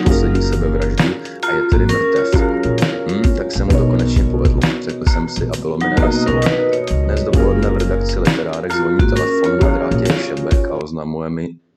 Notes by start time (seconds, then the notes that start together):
Already playing: F#3 D#4
0.04 F#1 F#3 C#4 F4, kick, closed hi-hat, shaker
0.09 G#4 A#4
0.35 closed hi-hat
0.52 closed hi-hat, shaker
0.82 closed hi-hat
0.98 snare, closed hi-hat, shaker
1.25 closed hi-hat
1.43 F4, closed hi-hat, high woodblock, shaker
1.72 G#1 A#3 F#4, kick, closed hi-hat
1.89 C#4 A#4, closed hi-hat, shaker
2.16 F4 C#5, closed hi-hat
2.32 F#3 C#4 F4, kick, closed hi-hat, high woodblock, shaker
2.37 G#4 A#4
2.63 A#1, closed hi-hat
2.78 closed hi-hat, shaker
2.82 snare
3.09 closed hi-hat
3.24 kick, closed hi-hat, shaker
3.53 A#1, closed hi-hat
3.68 B1 B2 B3 D#4, kick, closed hi-hat, shaker
3.73 A#4 C#5
3.99 closed hi-hat
4.16 kick, closed hi-hat, shaker
4.45 kick, closed hi-hat
4.62 snare, closed hi-hat, shaker
4.89 closed hi-hat
5.07 kick, closed hi-hat, high woodblock, shaker
5.36 A#1, closed hi-hat
5.53 closed hi-hat, shaker
5.80 F#3 D#4, closed hi-hat
5.96 B2 A#3 B3 D#4 F#4, kick, closed hi-hat, high woodblock, shaker
6.00 A#4 D#5
6.26 B1 C#4 A#4, closed hi-hat
6.42 D#4 B4, closed hi-hat, shaker
6.46 snare
6.72 C#5, closed hi-hat
6.87 C#2, closed hi-hat, shaker
7.17 closed hi-hat
7.32 F#1 F#3 C#4 F4, kick, closed hi-hat, shaker
7.36 G#4 A#4
7.62 closed hi-hat
7.79 closed hi-hat, shaker
8.09 closed hi-hat
8.25 snare, closed hi-hat, shaker
8.53 closed hi-hat
8.70 F4, closed hi-hat, high woodblock, shaker
8.99 G#1 A#3 F#4, kick, closed hi-hat
9.16 C#4 A#4, closed hi-hat, shaker
9.44 F4 C#5, closed hi-hat
9.59 F#3 C#4 F4, kick, closed hi-hat, high woodblock, shaker
9.63 G#4 C#5
9.91 A#1, closed hi-hat
10.05 closed hi-hat, shaker
10.10 snare
10.37 closed hi-hat
10.51 kick, closed hi-hat, shaker